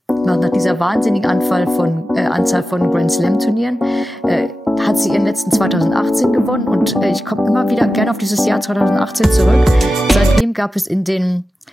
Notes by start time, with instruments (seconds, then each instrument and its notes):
0.09 synth stab B3 D4 F#4 B4
0.52 synth stab B3 D4 F#4 B4
0.95 synth stab B3 D4 F#4 B4
1.23 synth stab B3 D4 F#4 B4
1.66 synth stab B3 D4 F#4 B4
2.09 synth stab B3 D4 F#4 B4
2.38 synth stab A#3 C#4 F#4 A#4
2.81 synth stab A#3 C#4 F#4 A#4
3.23 synth stab A#3 C#4 F#4 A#4
3.81 synth stab A#3 C#4 F#4 A#4
4.24 synth stab A#3 C#4 F#4 A#4
4.66 synth stab A3 C#4 E4 A4
5.09 synth stab A3 C#4 E4 A4
5.52 synth stab A3 C#4 E4 A4, snare
5.81 synth stab A3 C#4 E4 A4
6.24 synth stab A3 C#4 E4 A4, cross-stick
6.38 snare
6.66 synth stab A3 C#4 E4 A4
6.81 snare
6.95 synth stab G3 B3 D4 G4
7.38 synth stab G3 B3 D4 G4
7.81 synth stab G3 B3 D4 G4, snare
8.38 synth stab G3 B3 D4 G4
8.81 synth stab G3 B3 D4 G4
9.23 sub bass B1, nylon-string guitar B2, synth stab F#3 B3 D4 F#4, marimba A4, string section B4 D5 F#5 D6, kick, closed hi-hat, shaker
9.38 shaker
9.52 nylon-string guitar B3
9.66 sub bass B1, synth stab F#3 B3 D4 F#4, marimba B4, kick, shaker
9.81 nylon-string guitar D4, closed hi-hat, shaker
9.95 shaker
10.09 sub bass F#1, synth stab F#3 B3 D4 F#4, nylon-string guitar F#3, marimba D5, snare
10.24 marimba C#5, shaker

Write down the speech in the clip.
nach, nach dieser wahnsinnigen Anfall von äh, Anzahl von Grand Slam Turnieren äh, hat sie ihren letzten 2018 gewonnen und äh, ich komme immer wieder gerne auf dieses Jahr 2018 zurück. Seitdem gab es in den